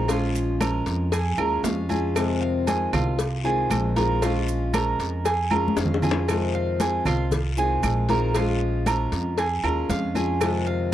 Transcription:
Already playing: upright bass A#1
0.08 steel-string acoustic guitar F3 G#3 C#4 F4, cuban tres F4, cowbell, low agogo, long guiro, maracas
0.35 high conga, maracas
0.60 steel-string acoustic guitar F3 G#3 C#4 F4, cuban tres A#4, cowbell, high conga, low agogo, short guiro, claves, maracas
0.86 upright bass F2, cowbell, high conga, short guiro, maracas
1.12 cuban tres G#4, muted steel-string acoustic guitar stroke, cowbell, high conga, low agogo, long guiro, maracas
1.37 upright bass D#2, steel-string acoustic guitar G#3 C#4 F4, cuban tres A#4, high conga, low agogo, claves
1.63 upright bass F2, steel-string acoustic guitar F3 G#3 C#4 F4, cuban tres F5, cowbell, high conga, low timbale, short guiro, maracas
1.89 steel-string acoustic guitar G#3 C#4 F4, cuban tres G#4, high conga, low agogo, short guiro, maracas
2.15 steel-string acoustic guitar C3 D#3 G#3 C4 F4, cowbell, high conga, low agogo, long guiro, claves, maracas
2.41 cuban tres F5, high conga
2.67 steel-string acoustic guitar D#3 G#3 C4 F4, cuban tres G#4, cowbell, high conga, low agogo, short guiro, maracas
2.93 upright bass C2, cuban tres F4, cowbell, high conga, low conga, low agogo, short guiro, claves, maracas
3.19 muted steel-string acoustic guitar stroke, cowbell, high conga, long guiro, maracas
3.44 steel-string acoustic guitar D#3 G#3 C4 F4, cuban tres G#4, high conga
3.70 upright bass A#1, steel-string acoustic guitar D#3 G#3 C4 F4, cowbell, high conga, low agogo, short guiro, claves, maracas
3.96 steel-string acoustic guitar D#3 G#3 C4 F4, cuban tres A#4, cowbell, high conga, short guiro, maracas
4.22 steel-string acoustic guitar F3 G#3 C#4 F4, cuban tres F4, cowbell, low agogo, long guiro, maracas
4.48 high conga, maracas
4.74 steel-string acoustic guitar F3 G#3 C#4 F4, cuban tres A#4, cowbell, high conga, low agogo, short guiro, claves, maracas
4.99 upright bass F2, cowbell, high conga, short guiro, maracas
5.25 cuban tres G#4, muted steel-string acoustic guitar stroke, cowbell, high conga, low agogo, long guiro, maracas
5.51 steel-string acoustic guitar G#3 C#4 F4, cuban tres A#4, high conga, low agogo, claves
5.68 high conga
5.76 upright bass F2, steel-string acoustic guitar F3 G#3 C#4 F4, cuban tres F5, cowbell, high bongo, short guiro, maracas
5.85 low conga
5.94 high bongo
6.02 steel-string acoustic guitar G#3 C#4 F4, cuban tres G#4, low conga, low agogo, short guiro, maracas
6.11 low bongo
6.28 steel-string acoustic guitar C3 D#3 G#3 C4 F4, cowbell, high conga, low agogo, long guiro, claves, maracas
6.54 cuban tres F5, high conga
6.80 steel-string acoustic guitar D#3 G#3 C4 F4, cuban tres G#4, cowbell, high conga, low agogo, short guiro, maracas
7.05 upright bass C2, cuban tres F4, cowbell, high conga, low conga, low agogo, short guiro, claves, maracas
7.31 muted steel-string acoustic guitar stroke, cowbell, high conga, low conga, long guiro, maracas
7.57 steel-string acoustic guitar D#3 G#3 C4 F4, cuban tres G#4, high conga, maracas
7.83 upright bass A#1, steel-string acoustic guitar D#3 G#3 C4 F4, cowbell, high conga, low agogo, short guiro, claves, maracas
8.09 steel-string acoustic guitar D#3 G#3 C4 F4, cuban tres A#4, cowbell, high conga, short guiro, maracas
8.35 steel-string acoustic guitar F3 G#3 C#4 F4, cuban tres F4, cowbell, high conga, low agogo, long guiro, maracas
8.61 high conga
8.86 steel-string acoustic guitar F3 G#3 C#4 F4, cuban tres A#4, cowbell, high conga, low agogo, short guiro, claves, maracas
9.12 upright bass F2, cowbell, high conga, short guiro, maracas
9.38 cuban tres G#4, muted steel-string acoustic guitar stroke, cowbell, high conga, low agogo, long guiro, maracas
9.64 upright bass D#2, steel-string acoustic guitar G#3 C#4 F4, cuban tres A#4, high conga, low agogo, claves
9.89 upright bass F2, steel-string acoustic guitar F3 G#3 C#4 F4, cuban tres F5, cowbell, high conga, short guiro, maracas
10.15 steel-string acoustic guitar G#3 C#4 F4, cuban tres G#4, high conga, low agogo, short guiro, maracas
10.41 steel-string acoustic guitar C3 D#3 G#3 C4 F4, cowbell, high conga, low agogo, long guiro, claves, maracas
10.67 cuban tres F5, high conga

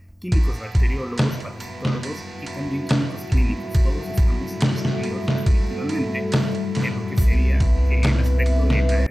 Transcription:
0.32 analog synth pad G3 F#4 B4 E5, kick, ride
0.75 kick, ride
1.18 snare, ride
1.40 ride
1.60 ride
1.85 snare
2.03 ride
2.46 ride
2.89 snare, ride
3.32 kick, ride
3.75 analog synth pad A4, kick, ride
4.18 kick, ride
4.61 snare, ride
4.85 snare
5.03 ride
5.28 snare
5.46 kick, ride
5.89 ride
6.32 snare, ride
6.55 ride
6.75 snare, ride
7.18 sub bass C2, analog synth pad C4 B4 E5, kick, ride
7.60 kick, ride
8.03 snare, ride
8.26 ride
8.46 ride
8.70 snare
8.89 ride

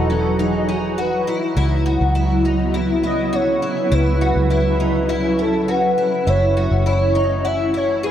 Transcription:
Already playing: fingered electric bass E1, ambient pad E3 F#3 D#4 F#4, soft synth lead A4
0.10 twelve-string acoustic guitar C#4
0.39 twelve-string acoustic guitar D#4, soft synth lead G#4
0.69 twelve-string acoustic guitar D#4
0.98 twelve-string acoustic guitar F#4, soft synth lead B4
1.27 twelve-string acoustic guitar E4
1.56 fingered electric bass C#2, ambient pad C#3 B3 E4, twelve-string acoustic guitar E4
1.86 twelve-string acoustic guitar F#4
2.01 fingered electric bass C#2
2.15 twelve-string acoustic guitar E4
2.45 twelve-string acoustic guitar D#4
2.74 twelve-string acoustic guitar E4
3.04 twelve-string acoustic guitar E4, soft synth lead D#5
3.33 twelve-string acoustic guitar F#4, soft synth lead C#5
3.62 twelve-string acoustic guitar E4
3.92 fingered electric bass C#2, ambient pad C#4, twelve-string acoustic guitar E4, soft synth lead B4
4.21 twelve-string acoustic guitar F#4
4.36 fingered electric bass C#2
4.50 twelve-string acoustic guitar E4
4.80 twelve-string acoustic guitar D#4
5.09 twelve-string acoustic guitar E4
5.39 twelve-string acoustic guitar E4, soft synth lead A4
5.68 twelve-string acoustic guitar F#4, soft synth lead B4
5.98 twelve-string acoustic guitar E4
6.27 fingered electric bass F#1, ambient pad E3 A3 C#4 F#4, twelve-string acoustic guitar E4, soft synth lead C#5, synth bell E5
6.57 twelve-string acoustic guitar F#4
6.71 fingered electric bass F#1
6.86 twelve-string acoustic guitar E4, soft synth lead C#5
7.15 twelve-string acoustic guitar D#4
7.45 twelve-string acoustic guitar E4, soft synth lead E5, synth bell F#5
7.74 twelve-string acoustic guitar E4, soft synth lead C#5
8.03 twelve-string acoustic guitar G#4, soft synth lead B4

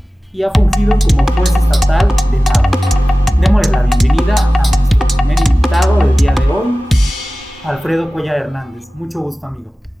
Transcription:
0.55 808-style bass F#1, kick, low woodblock
0.73 closed hi-hat, low woodblock
0.91 low woodblock
1.01 closed hi-hat, tambourine
1.09 kick, closed hi-hat
1.19 low woodblock
1.27 808-style bass A1, snare
1.37 low woodblock
1.46 closed hi-hat, tambourine
1.55 low woodblock
1.73 tambourine
1.82 808-style bass F#1, closed hi-hat, low woodblock
2.00 kick, low woodblock
2.10 snare
2.18 closed hi-hat, tambourine, low woodblock
2.46 closed hi-hat, tambourine, low woodblock
2.50 low woodblock
2.55 808-style bass F#2, kick, closed hi-hat, low woodblock
2.60 low woodblock
2.64 low woodblock
2.73 snare
2.83 tambourine, low woodblock
2.87 low woodblock
2.91 808-style bass F#1, closed hi-hat, low woodblock
2.96 low woodblock
3.09 low woodblock
3.27 808-style bass C#2, kick, closed hi-hat, low woodblock
3.46 808-style bass F#1, kick, low woodblock
3.64 closed hi-hat
3.74 low woodblock
3.92 closed hi-hat, tambourine, low woodblock
4.00 kick, closed hi-hat
4.10 low woodblock
4.18 808-style bass A1, snare
4.37 closed hi-hat, tambourine, low woodblock
4.55 low woodblock
4.64 tambourine
4.73 808-style bass F#1, closed hi-hat, low woodblock
4.91 kick
5.01 snare, low woodblock
5.10 closed hi-hat, tambourine
5.19 low woodblock
5.37 closed hi-hat, tambourine, low woodblock
5.41 low woodblock
5.46 808-style bass C#2, kick, closed hi-hat, low woodblock
5.50 low woodblock
5.64 snare, low woodblock
5.74 tambourine
5.82 closed hi-hat, low woodblock
6.01 low woodblock
6.18 kick, closed hi-hat
6.28 low woodblock
6.37 808-style bass F#1, kick, snare
6.91 808-style bass F#1, kick, crash

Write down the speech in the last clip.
y ha fungido como juez estatal de NAVA. Démosle la bienvenida a nuestro primer invitado del día de hoy, Alfredo Cuellar Hernández. Mucho gusto, amigo.